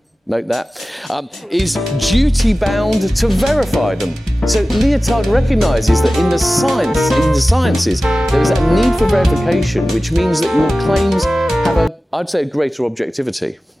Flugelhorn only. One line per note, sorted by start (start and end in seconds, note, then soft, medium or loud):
5.89 6.13 A4 medium
6.15 6.40 G4 medium
6.41 6.85 F4 medium
6.84 6.94 A4 medium
6.95 7.10 A#4 medium
7.11 7.36 C5 medium
8.04 8.28 A4 medium
8.31 8.59 G4 medium
8.57 9.00 F4 medium
8.99 9.11 A4 medium
9.10 9.25 G#4 medium
9.26 9.50 F4 medium
10.17 10.45 A#4 medium
10.44 10.72 A4 medium
10.70 11.11 G4 medium
11.11 11.23 A#4 medium
11.22 11.50 C5 medium
11.49 11.76 A#4 medium
11.74 11.88 A4 medium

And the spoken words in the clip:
note that, um, is duty bound to verify them. So Lyotard recognizes that in the science, in the sciences, there is a need for verification, which means that your claims have a, I'd say, a greater objectivity.